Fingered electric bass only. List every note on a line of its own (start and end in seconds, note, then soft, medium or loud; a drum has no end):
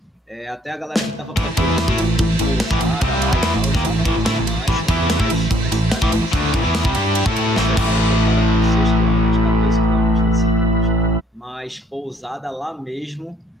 1.37 1.46 A1 medium
1.48 muted fingered electric bass stroke soft
1.57 1.86 E2 medium
1.88 1.98 A2 medium
2.00 2.18 A1 medium
2.19 2.38 A1 medium
2.39 2.59 A1 medium
2.70 2.80 A1 medium
2.81 2.91 A1 medium
2.92 muted fingered electric bass stroke soft
3.02 3.31 C2 medium
3.33 3.52 E2 medium
3.54 3.73 A1 medium
3.74 3.84 D#2 medium
3.85 4.04 A1 medium
4.05 4.15 A1 medium
4.16 4.26 A1 medium
4.27 4.36 A2 loud
4.38 4.56 A1 medium
4.68 4.77 A1 medium
4.79 muted fingered electric bass stroke soft
4.88 5.17 E2 medium
5.20 5.29 A2 medium
5.30 5.49 A1 medium
5.51 5.70 A1 medium
5.71 5.90 A1 medium
6.01 6.11 A1 loud
6.12 6.22 A1 medium
6.23 muted fingered electric bass stroke soft
6.33 6.52 D2 medium
6.53 6.63 A1 medium
6.65 6.84 E2 medium
6.85 6.94 C2 loud
6.95 7.24 G2 medium
7.26 7.55 A2 medium
7.57 7.76 A1 loud
7.77 11.22 A1 medium